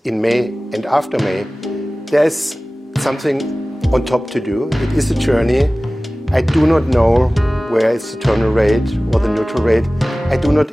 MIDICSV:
0, 0, Header, 1, 6, 480
1, 0, Start_track
1, 0, Key_signature, -4, "major"
1, 0, Tempo, 882353
1, 169, Time_signature, 4, 2, 24, 8
1, 5788, End_track
2, 0, Start_track
2, 0, Title_t, "FM electric piano"
2, 0, Program_c, 0, 5
2, 158, Note_on_c, 0, 56, 70
2, 164, Note_on_c, 0, 60, 63
2, 168, Note_on_c, 0, 63, 65
2, 175, Note_on_c, 0, 67, 76
2, 261, Control_c, 0, 64, 127
2, 857, Note_off_c, 0, 56, 0
2, 860, Note_off_c, 0, 60, 0
2, 862, Note_off_c, 0, 63, 0
2, 865, Note_off_c, 0, 67, 0
2, 879, Note_on_c, 0, 56, 64
2, 884, Note_on_c, 0, 60, 60
2, 890, Note_on_c, 0, 63, 59
2, 896, Note_on_c, 0, 67, 74
2, 1817, Note_off_c, 0, 56, 0
2, 1820, Note_off_c, 0, 60, 0
2, 1822, Note_off_c, 0, 63, 0
2, 1825, Note_off_c, 0, 67, 0
2, 1844, Note_on_c, 0, 56, 70
2, 1846, Note_on_c, 0, 60, 65
2, 1849, Note_on_c, 0, 63, 66
2, 1853, Note_on_c, 0, 67, 79
2, 2060, Note_off_c, 0, 56, 0
2, 2060, Note_off_c, 0, 60, 0
2, 2062, Note_off_c, 0, 63, 0
2, 2064, Note_off_c, 0, 67, 0
2, 2079, Note_on_c, 0, 58, 88
2, 2084, Note_on_c, 0, 60, 80
2, 2090, Note_on_c, 0, 63, 81
2, 2095, Control_c, 0, 64, 0
2, 2095, Note_on_c, 0, 67, 97
2, 2190, Control_c, 0, 64, 127
2, 2777, Note_off_c, 0, 58, 0
2, 2780, Note_off_c, 0, 60, 0
2, 2783, Note_off_c, 0, 63, 0
2, 2785, Note_off_c, 0, 67, 0
2, 2798, Note_on_c, 0, 58, 87
2, 2804, Note_on_c, 0, 60, 79
2, 2809, Note_on_c, 0, 63, 82
2, 2814, Note_on_c, 0, 67, 96
2, 3977, Note_off_c, 0, 58, 0
2, 3979, Note_off_c, 0, 60, 0
2, 3982, Note_off_c, 0, 63, 0
2, 3985, Note_off_c, 0, 67, 0
2, 3998, Note_on_c, 0, 56, 72
2, 4004, Note_on_c, 0, 60, 65
2, 4009, Note_on_c, 0, 63, 68
2, 4014, Note_on_c, 0, 67, 82
2, 4015, Control_c, 0, 64, 0
2, 4104, Control_c, 0, 64, 127
2, 4696, Note_off_c, 0, 56, 0
2, 4700, Note_off_c, 0, 60, 0
2, 4702, Note_off_c, 0, 63, 0
2, 4705, Note_off_c, 0, 67, 0
2, 4717, Note_on_c, 0, 56, 69
2, 4722, Note_on_c, 0, 60, 63
2, 4728, Note_on_c, 0, 63, 63
2, 4733, Note_on_c, 0, 67, 77
2, 5656, Note_off_c, 0, 56, 0
2, 5659, Note_off_c, 0, 60, 0
2, 5661, Note_off_c, 0, 63, 0
2, 5664, Note_off_c, 0, 67, 0
2, 5680, Note_on_c, 0, 56, 75
2, 5684, Note_on_c, 0, 60, 68
2, 5685, Note_on_c, 0, 63, 65
2, 5689, Note_on_c, 0, 67, 80
2, 5788, Note_off_c, 0, 56, 0
2, 5788, Note_off_c, 0, 60, 0
2, 5788, Note_off_c, 0, 63, 0
2, 5788, Note_off_c, 0, 67, 0
2, 5788, End_track
3, 0, Start_track
3, 0, Title_t, "Tenor saxophone"
3, 0, Program_c, 1, 66
3, 4007, Note_on_c, 1, 56, 84
3, 4299, Note_off_c, 1, 56, 0
3, 4967, Note_on_c, 1, 56, 86
3, 5336, Note_off_c, 1, 56, 0
3, 5448, Note_on_c, 1, 53, 88
3, 5740, Note_off_c, 1, 53, 0
3, 5788, End_track
4, 0, Start_track
4, 0, Title_t, "Fingered electric bass"
4, 0, Program_c, 2, 33
4, 2566, Note_on_c, 2, 32, 82
4, 2903, Note_off_c, 2, 32, 0
4, 2935, Note_on_c, 2, 36, 81
4, 3030, Note_off_c, 2, 36, 0
4, 3414, Note_on_c, 2, 39, 84
4, 3739, Note_off_c, 2, 39, 0
4, 3767, Note_on_c, 2, 32, 97
4, 3972, Note_off_c, 2, 32, 0
4, 4006, Note_on_c, 2, 29, 90
4, 4116, Note_off_c, 2, 29, 0
4, 4487, Note_on_c, 2, 36, 82
4, 4824, Note_off_c, 2, 36, 0
4, 4856, Note_on_c, 2, 34, 82
4, 4950, Note_off_c, 2, 34, 0
4, 5207, Note_on_c, 2, 39, 74
4, 5316, Note_off_c, 2, 39, 0
4, 5335, Note_on_c, 2, 29, 81
4, 5430, Note_off_c, 2, 29, 0
4, 5576, Note_on_c, 2, 29, 85
4, 5670, Note_off_c, 2, 29, 0
4, 5687, Note_on_c, 2, 32, 97
4, 5788, Note_off_c, 2, 32, 0
4, 5788, End_track
5, 0, Start_track
5, 0, Title_t, "Muted fingered electric bass strokes"
5, 2456, Note_on_c, 9, 29, 40
5, 2511, Note_off_c, 9, 29, 0
5, 5788, End_track
6, 0, Start_track
6, 0, Title_t, "Drums"
6, 168, Note_on_c, 9, 42, 74
6, 223, Note_off_c, 9, 42, 0
6, 409, Note_on_c, 9, 42, 60
6, 463, Note_off_c, 9, 42, 0
6, 648, Note_on_c, 9, 38, 107
6, 648, Note_on_c, 9, 42, 75
6, 702, Note_off_c, 9, 38, 0
6, 702, Note_off_c, 9, 42, 0
6, 888, Note_on_c, 9, 42, 59
6, 942, Note_off_c, 9, 42, 0
6, 1129, Note_on_c, 9, 42, 75
6, 1183, Note_off_c, 9, 42, 0
6, 1368, Note_on_c, 9, 42, 60
6, 1422, Note_off_c, 9, 42, 0
6, 1608, Note_on_c, 9, 38, 106
6, 1608, Note_on_c, 9, 42, 74
6, 1663, Note_off_c, 9, 38, 0
6, 1663, Note_off_c, 9, 42, 0
6, 1850, Note_on_c, 9, 42, 63
6, 1904, Note_off_c, 9, 42, 0
6, 2087, Note_on_c, 9, 36, 111
6, 2090, Note_on_c, 9, 42, 77
6, 2142, Note_off_c, 9, 36, 0
6, 2144, Note_off_c, 9, 42, 0
6, 2329, Note_on_c, 9, 42, 61
6, 2383, Note_off_c, 9, 42, 0
6, 2568, Note_on_c, 9, 38, 113
6, 2568, Note_on_c, 9, 42, 77
6, 2622, Note_off_c, 9, 38, 0
6, 2622, Note_off_c, 9, 42, 0
6, 2808, Note_on_c, 9, 42, 63
6, 2862, Note_off_c, 9, 42, 0
6, 3047, Note_on_c, 9, 36, 112
6, 3049, Note_on_c, 9, 42, 78
6, 3049, Note_on_c, 9, 48, 58
6, 3101, Note_off_c, 9, 36, 0
6, 3103, Note_off_c, 9, 42, 0
6, 3103, Note_off_c, 9, 48, 0
6, 3176, Note_on_c, 9, 48, 53
6, 3231, Note_off_c, 9, 48, 0
6, 3288, Note_on_c, 9, 42, 62
6, 3343, Note_off_c, 9, 42, 0
6, 3416, Note_on_c, 9, 47, 63
6, 3471, Note_off_c, 9, 47, 0
6, 3527, Note_on_c, 9, 38, 115
6, 3527, Note_on_c, 9, 42, 78
6, 3527, Note_on_c, 9, 47, 79
6, 3581, Note_off_c, 9, 38, 0
6, 3581, Note_off_c, 9, 42, 0
6, 3581, Note_off_c, 9, 47, 0
6, 3767, Note_on_c, 9, 42, 65
6, 3767, Note_on_c, 9, 45, 90
6, 3821, Note_off_c, 9, 42, 0
6, 3821, Note_off_c, 9, 45, 0
6, 3895, Note_on_c, 9, 45, 81
6, 3950, Note_off_c, 9, 45, 0
6, 4006, Note_on_c, 9, 36, 110
6, 4007, Note_on_c, 9, 42, 79
6, 4060, Note_off_c, 9, 36, 0
6, 4061, Note_off_c, 9, 42, 0
6, 4246, Note_on_c, 9, 42, 62
6, 4300, Note_off_c, 9, 42, 0
6, 4486, Note_on_c, 9, 38, 109
6, 4486, Note_on_c, 9, 42, 79
6, 4540, Note_off_c, 9, 38, 0
6, 4540, Note_off_c, 9, 42, 0
6, 4726, Note_on_c, 9, 42, 64
6, 4781, Note_off_c, 9, 42, 0
6, 4966, Note_on_c, 9, 36, 108
6, 4966, Note_on_c, 9, 42, 79
6, 5020, Note_off_c, 9, 36, 0
6, 5021, Note_off_c, 9, 42, 0
6, 5095, Note_on_c, 9, 42, 36
6, 5150, Note_off_c, 9, 42, 0
6, 5206, Note_on_c, 9, 42, 66
6, 5260, Note_off_c, 9, 42, 0
6, 5446, Note_on_c, 9, 38, 111
6, 5446, Note_on_c, 9, 42, 78
6, 5500, Note_off_c, 9, 38, 0
6, 5500, Note_off_c, 9, 42, 0
6, 5685, Note_on_c, 9, 42, 65
6, 5686, Note_on_c, 9, 36, 57
6, 5740, Note_off_c, 9, 42, 0
6, 5741, Note_off_c, 9, 36, 0
6, 5788, End_track
0, 0, End_of_file